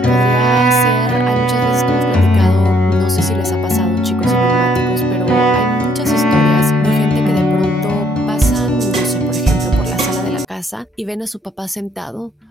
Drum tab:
SH |----------------|----------------|----------------|----------------|
SD |----------------|----------------|----------------|----------------|
BD |----------------|----------------|----------------|----------------|

SH |xx-xxx-xxx-xxx-x|
SD |----r-------r---|
BD |o-------o-o-----|